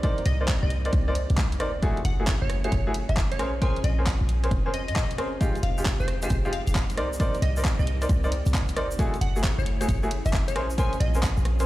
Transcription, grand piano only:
0.03 0.17 D#4 loud
0.03 0.17 A#4 medium
0.03 0.17 C5 medium
0.03 0.17 D5 loud
0.41 0.45 D#4 medium
0.41 0.45 A#4 medium
0.41 0.45 C5 medium
0.41 0.45 D5 medium
0.85 0.90 D#4 medium
0.85 0.90 A#4 medium
0.85 0.90 C5 medium
0.85 0.90 D5 loud
1.08 1.12 D#4 medium
1.08 1.12 A#4 medium
1.08 1.12 C5 medium
1.08 1.12 D5 loud
1.60 1.69 D#4 medium
1.60 1.69 A#4 medium
1.60 1.69 C5 medium
1.60 1.69 D5 loud
1.83 1.96 A3 loud
1.83 1.96 E4 medium
1.83 1.96 F#4 medium
1.83 1.96 G#4 loud
2.20 2.24 A3 medium
2.20 2.24 E4 medium
2.20 2.24 F#4 medium
2.20 2.24 G#4 medium
2.65 2.69 A3 medium
2.65 2.69 E4 medium
2.65 2.69 F#4 medium
2.65 2.69 G#4 medium
2.87 2.91 A3 medium
2.87 2.91 E4 medium
2.87 2.91 F#4 medium
2.87 2.91 G#4 loud
3.39 3.48 C#4 medium
3.39 3.48 G#4 medium
3.39 3.48 A#4 medium
3.39 3.48 C5 loud
3.62 3.75 C#4 loud
3.62 3.75 G#4 medium
3.62 3.75 A#4 medium
3.62 3.75 C5 loud
3.99 4.03 C#4 medium
3.99 4.03 G#4 medium
3.99 4.03 A#4 medium
3.99 4.03 C5 medium
4.44 4.48 C#4 medium
4.44 4.48 G#4 medium
4.44 4.48 A#4 medium
4.44 4.48 C5 loud
4.66 4.70 C#4 medium
4.66 4.70 G#4 medium
4.66 4.70 A#4 medium
4.66 4.70 C5 loud
5.18 5.27 C#4 medium
5.18 5.27 G#4 medium
5.18 5.27 A#4 medium
5.18 5.27 C5 loud
5.41 5.54 G#3 loud
5.41 5.54 D#4 medium
5.41 5.54 F4 medium
5.41 5.54 G4 loud
5.78 5.82 G#3 medium
5.78 5.82 D#4 medium
5.78 5.82 F4 medium
5.78 5.82 G4 medium
6.23 6.27 G#3 medium
6.23 6.27 D#4 medium
6.23 6.27 F4 medium
6.23 6.27 G4 loud
6.45 6.49 G#3 loud
6.45 6.49 D#4 medium
6.45 6.49 F4 medium
6.45 6.49 G4 loud
6.97 7.06 D#4 medium
6.97 7.06 A#4 medium
6.97 7.06 C5 medium
6.97 7.06 D5 loud
7.20 7.33 D#4 loud
7.20 7.33 A#4 medium
7.20 7.33 C5 medium
7.20 7.33 D5 loud
7.57 7.61 D#4 medium
7.57 7.61 A#4 medium
7.57 7.61 C5 medium
7.57 7.61 D5 medium
8.02 8.06 D#4 medium
8.02 8.06 A#4 medium
8.02 8.06 C5 medium
8.02 8.06 D5 loud
8.24 8.29 D#4 loud
8.24 8.29 A#4 medium
8.24 8.29 C5 medium
8.24 8.29 D5 loud
8.76 8.85 D#4 medium
8.76 8.85 A#4 medium
8.76 8.85 C5 medium
8.76 8.85 D5 loud
8.99 9.13 A3 loud
8.99 9.12 E4 medium
8.99 9.12 F#4 medium
8.99 9.13 G#4 loud
9.36 9.41 A3 medium
9.36 9.41 E4 medium
9.36 9.41 F#4 medium
9.36 9.40 G#4 medium
9.81 9.85 A3 medium
9.81 9.85 E4 medium
9.81 9.85 F#4 medium
9.81 9.85 G#4 medium
10.03 10.08 A3 loud
10.03 10.08 E4 medium
10.03 10.08 F#4 medium
10.03 10.08 G#4 loud
10.56 10.64 C#4 medium
10.56 10.64 G#4 medium
10.56 10.64 A#4 medium
10.56 10.64 C5 loud
10.78 10.92 C#4 loud
10.78 10.92 G#4 medium
10.78 10.92 A#4 medium
10.78 10.92 C5 loud
11.15 11.20 C#4 medium
11.15 11.20 G#4 medium
11.15 11.20 A#4 medium
11.15 11.20 C5 medium
11.60 11.64 C#4 medium
11.60 11.64 G#4 medium
11.60 11.64 A#4 medium
11.60 11.64 C5 loud

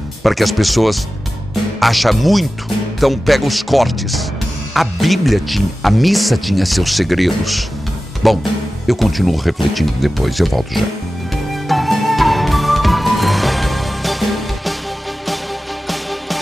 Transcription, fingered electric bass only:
0.83 0.95 A1 medium
0.97 1.71 G1 medium
1.83 2.08 A#1 medium
2.12 2.98 A1 medium
3.12 3.37 E2 medium
3.69 4.06 E2 medium
4.12 4.25 G1 medium
4.41 4.66 D2 medium
5.41 5.66 D2 medium
6.43 6.67 F2 medium
6.72 7.58 G1 loud
7.72 7.97 D2 medium
8.30 8.67 D2 medium
8.73 8.85 E1 medium
9.01 9.26 D2 medium
10.02 10.27 D2 medium
11.02 11.28 F2 medium
11.32 12.19 D3 medium
12.33 12.58 A1 medium
12.90 13.03 A1 medium
13.06 13.32 A1 medium
13.34 13.60 G1 medium
13.62 13.87 G1 medium

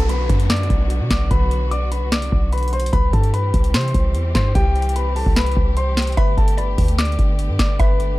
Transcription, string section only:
0.00 2.90 D3 medium
0.00 2.90 F#3 medium
0.00 2.90 B3 medium
0.00 2.90 F#4 medium
2.93 6.14 E3 medium
2.93 6.14 G3 medium
2.93 6.14 C4 medium
2.93 8.18 G4 medium
6.17 8.18 D3 medium
6.17 8.18 A3 medium
6.17 8.18 B3 medium

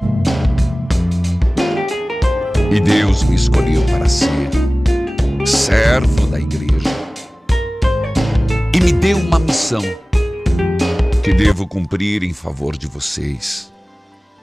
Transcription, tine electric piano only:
0.00 0.85 C3 medium
0.00 0.85 F3 medium
0.00 0.85 G#3 medium
0.00 0.85 A#3 medium
1.55 1.80 D#3 medium
1.55 1.81 G#3 medium
1.55 1.81 A#3 medium
1.55 1.81 G4 medium
2.54 3.03 D#3 medium
2.54 3.03 A#3 medium
2.54 3.04 D#4 medium
2.54 3.03 G#4 medium
3.21 4.28 C#3 medium
3.21 4.28 G#3 medium
3.21 4.28 A#3 medium
3.21 3.29 D#4 medium
3.29 4.31 F4 medium
4.53 5.47 G#3 medium
4.53 5.47 A#3 medium
4.53 5.46 C#4 medium
4.53 5.47 F4 medium
5.85 6.91 C#3 medium
5.85 6.92 G#3 medium
5.85 6.92 A#3 medium
5.85 5.93 C#4 medium
5.92 6.95 D#4 medium
8.15 8.56 C#3 medium
8.15 8.56 F#3 medium
8.15 8.56 A3 medium
8.15 8.57 E4 medium
9.13 9.39 D#3 medium
9.13 9.39 G#3 medium
9.13 9.39 C4 medium
9.13 9.39 F4 medium
10.46 10.71 D#3 medium
10.46 10.71 G#3 medium
10.46 10.71 C4 medium
10.46 10.71 F4 medium
11.45 11.52 D#3 medium
11.45 11.52 G#3 medium
11.45 11.52 A#3 medium
11.45 11.52 G4 medium

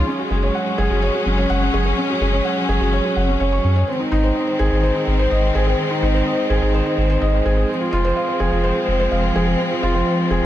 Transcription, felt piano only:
0.07 0.18 C#4 medium
0.19 0.30 F#4 medium
0.31 0.42 G#4 medium
0.43 0.54 C#5 medium
0.55 0.61 F#5 medium
0.66 0.78 C#5 medium
0.78 0.89 G#4 loud
0.90 1.02 F#4 medium
1.02 1.09 C#5 medium
1.14 1.25 F#4 medium
1.26 1.37 C#4 medium
1.38 1.49 C#5 loud
1.50 1.61 F#5 loud
1.62 1.73 C#5 medium
1.74 1.84 G#4 loud
1.86 1.97 G#4 medium
1.98 2.09 C#4 medium
2.09 2.21 F#4 medium
2.21 2.32 G#4 medium
2.33 2.44 C#5 medium
2.45 2.52 F#5 medium
2.57 2.68 C#5 medium
2.69 2.80 G#4 loud
2.81 2.92 F#4 medium
2.93 2.99 C#5 loud
3.05 3.16 F#4 medium
3.16 3.28 F#5 medium
3.28 3.40 C#4 medium
3.40 3.47 C#5 loud
3.52 3.63 C#6 medium
3.64 3.71 C#4 medium
3.76 3.83 C#5 medium
3.88 3.99 C4 medium
4.00 4.10 D#4 medium
4.12 4.23 D#4 loud
4.24 4.35 C5 medium
4.35 4.42 D#5 medium
4.47 4.59 C5 medium
4.59 4.71 G#4 loud
4.71 4.83 D#4 medium
4.83 4.90 C5 medium
4.95 5.06 D#4 medium
5.07 5.18 C4 medium
5.19 5.30 C5 loud
5.31 5.42 D#5 loud
5.43 5.54 C5 medium
5.55 5.65 G#4 loud
5.67 5.78 G#4 medium
5.79 5.90 C4 medium
5.91 6.01 D#4 medium
6.03 6.14 D#4 loud
6.14 6.25 C5 medium
6.26 6.33 D#5 medium
6.38 6.49 C5 medium
6.50 6.61 G#4 loud
6.62 6.73 D#4 medium
6.74 6.81 C5 loud
6.86 6.97 D#4 medium
6.98 7.09 C4 medium
7.10 7.21 C5 loud
7.22 7.33 D#5 loud
7.34 7.45 C5 medium
7.45 7.56 G#4 loud
7.57 7.68 G#4 medium
7.69 7.80 C4 medium
7.81 7.91 F4 medium
7.93 8.04 F4 loud
8.05 8.16 C5 loud
8.16 8.23 F5 medium
8.28 8.40 C5 medium
8.40 8.51 G#4 loud
8.52 8.63 F4 medium
8.64 8.71 C5 loud
8.76 8.87 F4 medium
8.88 8.99 C4 medium
9.00 9.11 C5 loud
9.11 9.23 F5 loud
9.23 9.35 C5 medium
9.36 9.46 G#4 loud
9.47 9.59 G#4 medium
9.59 9.70 C4 medium
9.71 9.81 F4 medium
9.83 9.94 F4 loud
9.95 10.06 C5 medium
10.07 10.14 F5 medium
10.19 10.30 C5 medium
10.31 10.42 G#4 loud

